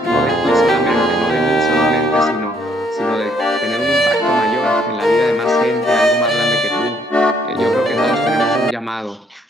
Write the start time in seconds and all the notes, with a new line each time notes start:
0.05 D2 A#2 F4
0.28 F2 G#4
0.43 F2 A#3 D4 F4
0.48 A#4
0.66 D#2 G4
0.85 F2 A#3 D4 F4
0.90 G#4
1.29 D#2 D#3 G4
1.70 A#3 D#4 G4
2.11 A#3 D#4 G4
2.54 G2 A#4
2.96 A#3 D4 G4
3.20 C5
3.38 A#3 D4 G4 D5
3.80 F2 D5
4.13 A#4
4.20 A3 D4 F4 A4
4.61 A3 D4 F4
5.01 D#3 A#4
5.44 A#3 D#4 G4 A#4
5.85 A#3 D#4 G4 D#5
6.27 D3 D5
6.69 A3 D4 F#4
7.11 A3 D4 F#4
7.53 G2 A#4
7.69 A2 C5
7.83 A#2 D5
7.95 A#2 A#3 D4 G4 D#5
8.06 D#3 G5
8.10 D3 F5
8.27 D#3 G5
8.37 A#3 D4 G4 D5
8.41 A#2
8.55 C3 D#5
8.67 D3